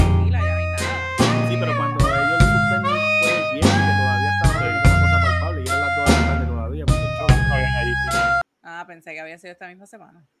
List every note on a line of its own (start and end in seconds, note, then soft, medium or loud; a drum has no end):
0.00 1.15 F2 medium
0.00 0.21 F3 medium
0.00 0.21 G#3 medium
0.00 0.22 D#4 medium
0.00 0.22 G4 medium
0.40 0.83 D#5 medium
0.77 1.20 C5 medium
0.77 snare soft
0.77 closed hi-hat soft
1.18 2.37 A#2 medium
1.18 1.44 G#3 medium
1.18 1.44 D#4 medium
1.18 1.43 G4 medium
1.18 snare medium
1.18 closed hi-hat medium
1.22 1.44 F3 soft
1.22 1.77 D#5 medium
1.77 1.98 C#5 medium
1.99 kick medium
1.99 closed hi-hat medium
2.04 2.79 F5 medium
2.40 3.59 G#2 medium
2.40 kick loud
2.40 closed hi-hat medium
2.85 3.60 D#5 medium
3.22 snare soft
3.22 closed hi-hat soft
3.62 4.80 G2 medium
3.62 3.88 F3 soft
3.62 3.87 G#3 medium
3.62 3.87 D#4 medium
3.62 3.87 G4 medium
3.62 snare loud
3.62 closed hi-hat medium
3.69 4.43 G#5 medium
4.44 kick medium
4.44 closed hi-hat medium
4.49 5.28 F5 medium
4.84 6.03 F2 medium
4.84 kick loud
4.84 closed hi-hat medium
5.28 5.64 D#5 medium
5.66 6.45 F5 medium
5.66 closed hi-hat medium
6.06 7.25 D#2 medium
6.06 6.32 F3 medium
6.06 6.32 G#3 medium
6.06 6.31 D#4 medium
6.06 6.30 G4 medium
6.06 snare loud
6.06 closed hi-hat medium
6.88 7.33 D#5 medium
6.88 kick medium
6.88 closed hi-hat medium
7.29 8.41 C2 medium
7.29 8.11 G#5 loud
7.29 kick loud
7.29 closed hi-hat medium
8.09 8.41 F5 medium
8.09 snare soft
8.09 closed hi-hat medium